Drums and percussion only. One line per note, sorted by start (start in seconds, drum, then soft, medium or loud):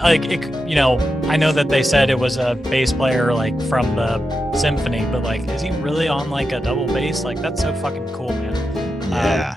0.04 kick soft
0.04 cross-stick medium
0.04 snare soft
0.28 snare soft
0.52 snare soft
0.75 kick soft
0.75 snare soft
0.99 kick medium
0.99 cross-stick medium
0.99 snare soft
1.22 snare soft
1.46 cross-stick medium
1.46 snare soft
1.69 kick soft
1.69 snare soft
1.93 kick medium
1.93 snare soft
2.17 snare soft
2.40 cross-stick medium
2.40 snare soft
2.63 kick soft
2.63 snare soft
2.87 kick medium
2.87 snare soft
3.10 cross-stick medium
3.10 snare soft
3.34 snare soft
3.58 kick soft
3.58 snare soft
3.81 kick medium
3.81 cross-stick medium
3.81 snare soft
4.06 snare soft
4.29 snare soft
4.53 kick soft
4.53 snare soft
4.76 kick medium
4.76 cross-stick medium
4.76 snare soft
5.00 snare soft
5.23 cross-stick medium
5.23 snare soft
5.47 kick soft
5.47 snare soft
5.71 kick soft
5.71 snare soft
5.94 snare soft
6.18 cross-stick medium
6.18 snare soft
6.41 kick soft
6.41 snare soft
6.64 kick medium
6.64 snare soft
6.88 cross-stick medium
6.88 snare soft
7.12 snare soft
7.35 kick soft
7.35 snare soft
7.59 kick medium
7.59 cross-stick medium
7.59 snare soft
7.83 snare soft
8.06 snare soft
8.29 kick soft
8.29 snare soft
8.53 kick medium
8.53 cross-stick medium
8.53 snare soft
8.77 snare soft
9.00 cross-stick medium
9.00 snare soft
9.24 kick soft
9.24 snare soft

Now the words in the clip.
Like, it, you know, I know that they said it was a bass player like from the symphony, but like, is he really on like a double bass? Like, that's so fucking cool, man. Yeah.